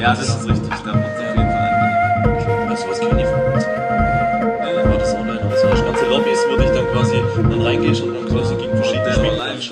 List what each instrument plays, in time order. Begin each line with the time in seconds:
0.05 taiko low-mid, taiko mid, taiko high, high woodblock
0.27 taiko low-mid, taiko mid, high woodblock
0.40 taiko high, high woodblock
0.49 taiko, taiko low-mid, taiko mid, taiko high, high woodblock
0.71 taiko rim, high woodblock
0.84 taiko high, high woodblock
0.92 shakuhachi D#5, taiko low-mid, taiko mid, taiko high, high woodblock
1.16 high woodblock
1.29 taiko high, high woodblock
1.37 shakuhachi F5, taiko, taiko low-mid, taiko high, high woodblock
1.59 taiko low-mid, taiko high, high woodblock
1.72 taiko low-mid, taiko high, high woodblock
1.81 taiko low-mid, taiko high, high woodblock
2.02 taiko low-mid, high woodblock
2.15 taiko low-mid, taiko high, high woodblock
2.24 shakuhachi A#4, taiko, taiko low-mid, taiko high, high woodblock
2.38 taiko low-mid
2.46 shakuhachi A#4, taiko low-mid, high woodblock
2.59 taiko high
2.67 shakuhachi A#4, taiko high, high woodblock
2.90 high woodblock
3.02 taiko high, high woodblock
3.11 shakuhachi C5, taiko, taiko mid, taiko high, high woodblock
3.33 taiko mid, taiko high, high woodblock
3.46 taiko mid, high woodblock
3.54 shakuhachi D#5, taiko mid, taiko high, high woodblock
3.77 shakuhachi F5, taiko mid, high woodblock
3.89 taiko mid, taiko high, high woodblock
3.98 taiko, taiko mid, taiko high, high woodblock
4.12 taiko mid
4.20 taiko mid, high woodblock
4.33 taiko high, high woodblock
4.42 shakuhachi A#4, taiko high, high woodblock
4.59 shakuhachi D#5
4.64 shakuhachi C5, high woodblock
4.76 taiko high, high woodblock
4.85 taiko, taiko low-mid, taiko high, high woodblock
5.07 taiko high, high woodblock
5.20 taiko high
5.28 taiko high, high woodblock
5.42 taiko low-mid
5.51 shakuhachi C5, high woodblock
5.63 taiko low-mid, taiko high, high woodblock
5.72 shakuhachi A#4, taiko rim, taiko, taiko high, high woodblock
5.94 shakuhachi A#4, taiko rim, high woodblock
6.07 taiko high, high woodblock
6.15 shakuhachi A#4, taiko high, high woodblock
6.37 high woodblock
6.50 taiko high, high woodblock
6.58 shakuhachi C5, taiko, taiko low-mid, taiko mid, taiko high, high woodblock
6.80 shakuhachi A#4, taiko low-mid, taiko mid
6.93 taiko low-mid, taiko mid, taiko high, high woodblock
7.01 taiko low-mid, taiko mid, taiko high, high woodblock
7.14 taiko low-mid, taiko mid
7.22 taiko low-mid, taiko mid, high woodblock
7.35 shakuhachi F4, taiko low-mid, taiko mid, taiko high, high woodblock
7.40 shakuhachi D#4, taiko, taiko low-mid, taiko mid
7.45 shakuhachi F4, taiko high, high woodblock
7.57 taiko low-mid, taiko mid
7.65 taiko low-mid, taiko mid, high woodblock
7.79 taiko high, high woodblock
7.87 taiko low-mid, taiko mid, taiko high, high woodblock
8.08 high woodblock
8.22 taiko high, high woodblock
8.29 shakuhachi A#4, taiko, taiko low-mid, taiko high
8.43 taiko low-mid
8.51 taiko low-mid
8.64 shakuhachi C5, taiko high
8.73 taiko low-mid, taiko high
8.94 shakuhachi D#5, taiko low-mid
9.07 taiko low-mid, taiko high
9.15 shakuhachi C5, taiko, taiko high
9.32 shakuhachi C5